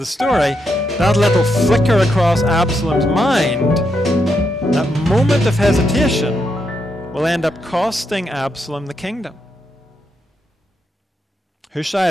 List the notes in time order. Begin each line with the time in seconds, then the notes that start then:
0.20 F#5
0.31 D2, brush sweep, kick
0.66 D5, snare, hi-hat pedal
0.89 snare
0.99 A1 C#5, brush sweep, kick
1.22 B4, snare, ride
1.34 hi-hat pedal
1.55 C#3 F#3 B3 E4 D5
1.67 A1 C#5, brush sweep, kick
2.02 snare, hi-hat pedal
2.35 E1 B4, brush sweep, kick
2.68 C#2, snare, hi-hat pedal
2.91 D3 G3 C#4 F#4 F#5
3.03 D2, brush sweep, kick
3.36 D5, snare, hi-hat pedal
3.59 B2 E3 A3 D4
3.70 F#2 C#5, brush sweep, kick
3.94 B4
4.04 C#3 F#3 B3 E4 C#5, snare, hi-hat pedal
4.26 D5, snare
4.38 D2, brush sweep, kick
4.62 C#3 F#3 B3 E4
4.72 hi-hat pedal, mid tom
4.83 mid tom
4.95 mid tom
5.06 A1, high tom
5.17 high tom
5.29 snare
5.40 snare, hi-hat pedal
5.62 D2 C#3 F#3 B3 E4, kick, crash
5.74 D2 B2 F#3 E4, kick, snare
5.96 D2 B2 F#3 E4, kick, crash
6.11 A4
6.19 C#5
6.27 E5
6.36 A5
6.46 C#6
6.56 E6
6.68 A6